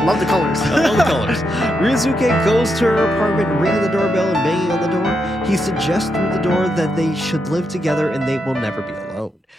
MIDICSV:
0, 0, Header, 1, 2, 480
1, 0, Start_track
1, 0, Tempo, 676437
1, 683, Time_signature, 4, 2, 24, 8
1, 3094, Tempo, 717703
1, 4534, Tempo, 688073
1, 6410, End_track
2, 0, Start_track
2, 0, Title_t, "Grand piano"
2, 0, Program_c, 0, 0
2, 0, Control_c, 0, 64, 127
2, 0, Note_on_c, 0, 38, 62
2, 0, Note_on_c, 0, 45, 44
2, 0, Note_on_c, 0, 50, 49
2, 0, Note_on_c, 0, 69, 62
2, 0, Note_on_c, 0, 78, 87
2, 0, Note_on_c, 0, 81, 83
2, 94, Note_on_c, 0, 54, 49
2, 194, Note_off_c, 0, 50, 0
2, 198, Note_off_c, 0, 81, 0
2, 205, Note_on_c, 0, 50, 51
2, 208, Note_on_c, 0, 81, 83
2, 311, Note_off_c, 0, 45, 0
2, 321, Note_on_c, 0, 45, 50
2, 424, Note_off_c, 0, 50, 0
2, 434, Note_on_c, 0, 50, 54
2, 539, Note_off_c, 0, 81, 0
2, 549, Note_off_c, 0, 54, 0
2, 560, Note_on_c, 0, 54, 51
2, 655, Note_off_c, 0, 69, 0
2, 656, Note_off_c, 0, 38, 0
2, 667, Note_on_c, 0, 40, 68
2, 668, Note_off_c, 0, 45, 0
2, 669, Note_off_c, 0, 50, 0
2, 677, Note_off_c, 0, 54, 0
2, 693, Control_c, 0, 64, 0
2, 695, Note_off_c, 0, 78, 0
2, 787, Note_on_c, 0, 47, 48
2, 801, Control_c, 0, 64, 127
2, 909, Note_on_c, 0, 50, 52
2, 1025, Note_on_c, 0, 55, 50
2, 1136, Note_off_c, 0, 50, 0
2, 1142, Note_on_c, 0, 76, 71
2, 1147, Note_on_c, 0, 50, 56
2, 1256, Note_off_c, 0, 47, 0
2, 1267, Note_on_c, 0, 47, 47
2, 1372, Note_off_c, 0, 50, 0
2, 1382, Note_on_c, 0, 50, 54
2, 1503, Note_off_c, 0, 55, 0
2, 1513, Note_on_c, 0, 55, 56
2, 1602, Note_off_c, 0, 40, 0
2, 1614, Note_off_c, 0, 76, 0
2, 1622, Note_off_c, 0, 47, 0
2, 1623, Note_off_c, 0, 50, 0
2, 1625, Note_on_c, 0, 76, 84
2, 1632, Note_off_c, 0, 55, 0
2, 1632, Note_on_c, 0, 40, 69
2, 1638, Note_on_c, 0, 69, 57
2, 1647, Control_c, 0, 64, 0
2, 1751, Note_on_c, 0, 48, 50
2, 1758, Control_c, 0, 64, 127
2, 1874, Note_on_c, 0, 52, 52
2, 2002, Note_on_c, 0, 55, 51
2, 2108, Note_on_c, 0, 74, 75
2, 2117, Note_off_c, 0, 52, 0
2, 2128, Note_on_c, 0, 52, 51
2, 2134, Note_off_c, 0, 76, 0
2, 2238, Note_off_c, 0, 48, 0
2, 2249, Note_on_c, 0, 48, 47
2, 2360, Note_off_c, 0, 52, 0
2, 2370, Note_on_c, 0, 52, 54
2, 2476, Note_off_c, 0, 55, 0
2, 2487, Note_on_c, 0, 55, 51
2, 2573, Note_off_c, 0, 74, 0
2, 2579, Note_off_c, 0, 40, 0
2, 2582, Note_off_c, 0, 69, 0
2, 2593, Note_on_c, 0, 76, 83
2, 2600, Note_off_c, 0, 48, 0
2, 2603, Note_off_c, 0, 52, 0
2, 2605, Note_off_c, 0, 55, 0
2, 2606, Note_on_c, 0, 45, 62
2, 2606, Note_on_c, 0, 73, 53
2, 2620, Control_c, 0, 64, 0
2, 2729, Note_on_c, 0, 52, 42
2, 2732, Control_c, 0, 64, 127
2, 2817, Note_off_c, 0, 76, 0
2, 2827, Note_on_c, 0, 76, 76
2, 2845, Note_on_c, 0, 61, 49
2, 2963, Note_on_c, 0, 64, 49
2, 3065, Note_off_c, 0, 76, 0
2, 3076, Note_off_c, 0, 61, 0
2, 3085, Note_on_c, 0, 81, 91
2, 3087, Note_on_c, 0, 61, 50
2, 3194, Note_off_c, 0, 52, 0
2, 3204, Note_on_c, 0, 52, 49
2, 3313, Note_off_c, 0, 61, 0
2, 3322, Note_on_c, 0, 79, 77
2, 3323, Note_on_c, 0, 61, 51
2, 3331, Note_off_c, 0, 81, 0
2, 3432, Note_off_c, 0, 64, 0
2, 3442, Note_on_c, 0, 64, 47
2, 3538, Note_off_c, 0, 45, 0
2, 3538, Note_off_c, 0, 73, 0
2, 3553, Note_off_c, 0, 52, 0
2, 3553, Note_on_c, 0, 78, 73
2, 3557, Note_off_c, 0, 61, 0
2, 3557, Note_on_c, 0, 38, 61
2, 3561, Note_off_c, 0, 64, 0
2, 3562, Note_on_c, 0, 72, 53
2, 3571, Note_off_c, 0, 79, 0
2, 3575, Control_c, 0, 64, 0
2, 3678, Note_on_c, 0, 45, 44
2, 3687, Control_c, 0, 64, 127
2, 3799, Note_on_c, 0, 50, 43
2, 3917, Note_on_c, 0, 54, 45
2, 4032, Note_on_c, 0, 79, 76
2, 4036, Note_off_c, 0, 50, 0
2, 4046, Note_on_c, 0, 50, 44
2, 4151, Note_off_c, 0, 45, 0
2, 4161, Note_on_c, 0, 45, 44
2, 4260, Note_off_c, 0, 78, 0
2, 4277, Note_off_c, 0, 50, 0
2, 4285, Note_on_c, 0, 76, 70
2, 4287, Note_on_c, 0, 50, 46
2, 4292, Note_off_c, 0, 79, 0
2, 4389, Note_off_c, 0, 54, 0
2, 4399, Note_on_c, 0, 54, 47
2, 4502, Note_off_c, 0, 38, 0
2, 4505, Note_off_c, 0, 72, 0
2, 4517, Note_off_c, 0, 45, 0
2, 4522, Note_off_c, 0, 54, 0
2, 4523, Note_off_c, 0, 50, 0
2, 4523, Note_on_c, 0, 43, 54
2, 4532, Note_on_c, 0, 78, 61
2, 4535, Note_on_c, 0, 71, 43
2, 4537, Note_off_c, 0, 76, 0
2, 4544, Control_c, 0, 64, 0
2, 4648, Control_c, 0, 64, 127
2, 4770, Note_on_c, 0, 50, 37
2, 5020, Note_on_c, 0, 59, 44
2, 5230, Note_off_c, 0, 78, 0
2, 5471, Note_off_c, 0, 71, 0
2, 5481, Note_on_c, 0, 76, 68
2, 5494, Note_on_c, 0, 71, 49
2, 5704, Note_off_c, 0, 50, 0
2, 5708, Note_off_c, 0, 76, 0
2, 5719, Note_on_c, 0, 76, 65
2, 5948, Note_off_c, 0, 59, 0
2, 5956, Note_on_c, 0, 74, 66
2, 5970, Note_on_c, 0, 62, 44
2, 5975, Note_off_c, 0, 76, 0
2, 6410, Note_off_c, 0, 43, 0
2, 6410, Note_off_c, 0, 62, 0
2, 6410, Note_off_c, 0, 71, 0
2, 6410, Note_off_c, 0, 74, 0
2, 6410, End_track
0, 0, End_of_file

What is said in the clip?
Love the colors. I love the colors. Ryosuke goes to her apartment, ringing the doorbell and banging on the door. He suggests through the door that they should live together and they will never be alone.